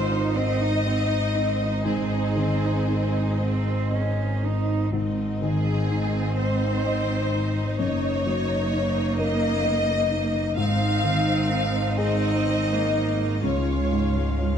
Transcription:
0.00 4.93 G#1 medium
0.00 1.82 G#2 medium
0.00 0.17 D#3 medium
0.00 0.13 C4 medium
0.00 0.67 D#4 medium
0.00 4.88 D#4 medium
0.00 0.38 F4 medium
0.00 0.33 C5 loud
0.00 4.92 C5 medium
0.00 4.88 D#5 medium
0.11 0.37 D#4 medium
0.35 0.62 C4 medium
0.35 1.85 D#4 medium
0.35 1.16 C5 medium
0.35 1.85 D#5 loud
0.61 0.84 D#4 medium
0.84 1.11 C4 medium
0.84 1.66 D#5 medium
1.10 1.37 D#4 medium
1.35 1.63 C4 medium
1.35 1.86 D#4 medium
1.62 1.87 D#4 soft
1.85 4.89 G#2 medium
1.85 4.13 C4 medium
1.85 2.15 C4 medium
1.85 4.39 G#4 medium
2.13 2.41 D#4 soft
2.36 3.19 D#3 medium
2.36 2.67 C4 medium
2.65 2.90 D#4 soft
2.87 3.19 C4 soft
2.87 3.70 D#4 soft
3.17 3.41 D#4 soft
3.38 3.97 C4 medium
3.38 4.22 C5 soft
3.91 4.73 D#5 soft
3.95 4.46 C#4 medium
4.42 4.93 D#4 soft
4.42 4.94 D#4 medium
4.93 7.82 G#1 medium
4.93 7.75 G#2 medium
4.93 7.76 C4 medium
4.93 10.53 D#4 medium
4.93 10.53 D#5 medium
5.41 6.19 D#3 medium
5.41 6.34 G#4 medium
5.91 6.67 D#4 medium
6.38 7.79 C5 loud
6.38 7.14 C5 medium
6.86 7.60 D#5 medium
7.32 7.79 D#4 medium
7.79 10.58 F#1 medium
7.79 10.52 F#2 medium
7.79 10.56 A#3 medium
7.79 10.53 A#3 medium
7.79 9.15 C#5 loud
8.26 8.99 F#3 medium
8.72 9.46 D#4 medium
9.18 9.92 A#4 medium
9.18 10.56 D#5 loud
9.64 10.38 D#5 medium
10.10 10.56 D#4 medium
10.56 13.45 G#1 medium
10.56 13.40 G#2 medium
10.56 14.57 G#3 medium
10.56 11.94 C4 medium
10.56 13.39 D#4 medium
10.56 11.94 D#4 medium
10.56 13.43 C5 medium
10.56 11.94 F5 loud
11.04 11.79 D#3 medium
11.50 12.26 D#4 medium
11.95 12.74 C4 medium
11.95 13.41 D#4 medium
11.95 12.75 G#4 medium
11.95 13.42 D#5 loud
12.46 13.24 C5 medium
12.72 13.45 A#3 medium
12.94 13.43 D#4 medium
13.43 14.57 C#2 medium
13.43 14.57 G#3 medium
13.43 14.57 F4 medium
13.43 14.57 C#5 soft
13.43 14.57 C#5 medium
13.43 14.57 F5 soft
13.92 14.57 G#2 soft
14.42 14.57 F4 soft

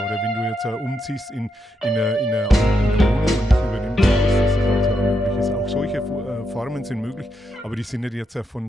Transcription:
0.00 1.77 F5 medium
1.83 2.51 D5 medium
2.50 3.99 G#1 medium
2.50 2.82 C4 soft
2.50 2.88 F#4 soft
2.50 2.81 F#4 soft
2.50 2.80 A#4 soft
2.50 2.88 A#4 soft
2.50 2.88 C5 soft
2.50 2.88 D#5 soft
2.50 kick medium
2.50 snare medium
2.54 3.01 G#4 medium
2.54 3.01 D#5 medium
2.99 3.30 G#3 soft
2.99 3.31 C4 soft
2.99 3.38 F#4 soft
2.99 3.31 F#4 medium
2.99 3.38 A#4 soft
2.99 3.32 A#4 medium
2.99 3.38 C5 soft
2.99 3.38 D#5 medium
2.99 kick medium
3.27 snare medium
3.50 3.90 F#4 medium
3.50 3.90 A#4 medium
3.50 3.90 C5 soft
3.50 3.90 D#5 medium
3.50 kick medium
3.98 7.53 G3 medium
3.98 7.51 F4 medium
3.98 7.52 A4 medium
4.02 7.54 G1 medium
4.02 7.60 B3 medium
4.02 7.54 B4 medium
4.02 7.55 D5 medium
4.02 kick medium
4.02 crash medium
4.09 7.67 F4 medium
4.09 7.60 D5 medium
4.18 7.73 A4 medium

